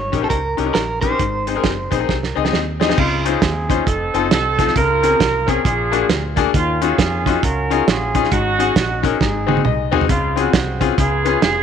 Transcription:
Already playing: clean electric guitar C#5
0.12 fingered electric bass A#1, grand piano C#4 D#4 G4 A#4, kick, closed hi-hat
0.20 grand piano C#4 D#4 G4 C5, clean electric guitar A4
0.30 fingered electric bass C#2, clean electric guitar A#4, kick, closed hi-hat
0.57 fingered electric bass C2, grand piano C#4 D#4 G4 A#4, closed hi-hat
0.65 grand piano C#4 D#4 G4 A#4
0.74 fingered electric bass A#1, clean electric guitar A#4, snare, closed hi-hat
1.01 grand piano C#4 D#4 G4 A#4, clean electric guitar C5, kick, closed hi-hat
1.11 grand piano C#4 D#4 G4 A#4
1.19 fingered electric bass G#1, grand piano G#2, kick, closed hi-hat
1.47 grand piano C4 D#4 G#4 C5, closed hi-hat
1.55 grand piano C4 D#4 G#4 A#4
1.64 fingered electric bass F#1, kick, snare, closed hi-hat
1.91 fingered electric bass A#1, grand piano C4 D#4 G#4 C5, kick, closed hi-hat
1.99 grand piano C4 D#4 G#4 C5, clean electric guitar A#4
2.09 fingered electric bass C2, kick, snare
2.23 snare
2.35 fingered electric bass C#2, grand piano C4 D#4 G#4 D#5
2.44 grand piano C4 D#4 G#4 D#5, snare
2.53 fingered electric bass D#2, snare
2.80 grand piano C4 D#4 G#4 D#5, snare
2.88 grand piano C4 D#4 G#4 D#5, snare
2.97 fingered electric bass C#2, grand piano C#3, horn section G#3 C4 F4, kick, crash
3.25 horn section C4 F4 G#4, grand piano C#4 D#4 F4 C5, closed hi-hat
3.42 fingered electric bass D#2, kick, snare, closed hi-hat
3.69 grand piano C#4 D#4 F4 C5, kick, closed hi-hat
3.86 fingered electric bass F1, horn section C4 D#4 A4, kick, closed hi-hat
4.14 fingered electric bass F#1, grand piano C4 D#4 F4 A4, closed hi-hat
4.31 fingered electric bass C2, horn section C4 D#4 A4, snare, closed hi-hat
4.58 grand piano C4 D#4 F4 A4, kick, snare, closed hi-hat
4.68 snare
4.76 fingered electric bass C#2, grand piano C#3, horn section F4 A#4, kick, closed hi-hat
5.03 grand piano C4 C#4 G#4 A#4, closed hi-hat
5.20 fingered electric bass C2, kick, snare, closed hi-hat
5.47 grand piano C4 C#4 G#4 A#4, horn section D4 F4 G#4, kick, closed hi-hat
5.65 fingered electric bass A#1, grand piano A#2, kick, closed hi-hat
5.92 grand piano A#3 D4 F#4 G#4, closed hi-hat
6.09 fingered electric bass D2, snare, closed hi-hat
6.36 grand piano A#3 D4 F#4 G#4, kick, closed hi-hat
6.54 fingered electric bass D#2, grand piano D#3, horn section A#3 C#4 F4, kick, closed hi-hat
6.81 grand piano C#4 D#4 F4 F#4, horn section C#4 F4 G#4, closed hi-hat
6.98 fingered electric bass F2, kick, snare, closed hi-hat
7.26 grand piano C#4 D#4 F4 F#4, kick, closed hi-hat
7.43 fingered electric bass C#2, horn section C#4 F#4 A#4, kick, closed hi-hat
7.70 grand piano C#4 D#4 F4 G#4, closed hi-hat
7.88 fingered electric bass A#1, horn section C#4 F4 G#4, snare, closed hi-hat
8.15 grand piano C#4 D#4 F4 G#4, kick, closed hi-hat
8.24 snare
8.31 fingered electric bass G#1, grand piano G#2, horn section C#4 D#4 F#4, kick, closed hi-hat
8.59 grand piano C#4 D#4 F#4 G#4, closed hi-hat
8.76 fingered electric bass A#1, kick, snare, closed hi-hat
9.03 horn section C4 D#4 G#4, grand piano C#4 D#4 F#4 A#4, kick, closed hi-hat
9.21 fingered electric bass G#1, grand piano G#2, kick, snare
9.47 grand piano C4 D#4 F#4 G#4, high tom
9.57 high tom
9.65 fingered electric bass C2, grand piano D#5, mid tom
9.91 grand piano C4 D#4 F#4 G#4 G#5, floor tom
10.01 floor tom
10.09 fingered electric bass C#2, grand piano C#3, horn section G#3 C4 F4, kick, closed hi-hat
10.36 grand piano C4 C#4 F4 G#4, horn section C4 F#4, closed hi-hat
10.53 fingered electric bass C2, kick, snare, closed hi-hat
10.80 grand piano C4 C#4 F4 G#4, kick, closed hi-hat
10.98 fingered electric bass C#2, grand piano C#3, horn section B3 F4 G#4, kick, closed hi-hat
11.25 grand piano B3 C#4 F4 G#4, closed hi-hat
11.42 fingered electric bass F1, horn section B3 F4 G#4, snare, closed hi-hat

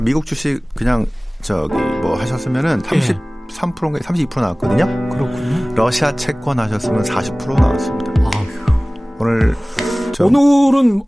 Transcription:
1.69 felt piano A3 C4
1.74 felt piano E4 G4
1.78 felt piano C5
4.62 felt piano B2 G3 B3
4.67 felt piano D4 F#4 B4
6.84 felt piano B2 G3 B3 D4 F#4
6.88 felt piano A4
6.95 felt piano B4
7.55 felt piano G3 B3, kick
7.59 felt piano C4 E4
7.63 felt piano G#4
7.70 felt piano A4
8.16 kick
8.33 finger snap
8.68 kick
9.41 kick
9.76 felt piano F#3 A#3 B3 D#4, finger snap
9.81 felt piano A4
9.87 felt piano A#4

